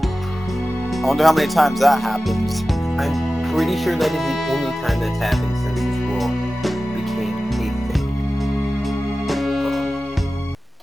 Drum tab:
CC |x-----|------|------|------|
HH |-xxxxx|xxxxxx|xxxxxx|xxxxxx|
SD |---o--|---o--|---o--|---o--|
BD |o-----|o----o|o-----|o----o|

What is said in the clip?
I wonder how many times that happens. I'm pretty sure that is the only time that's happened since this rule became a thing. Um,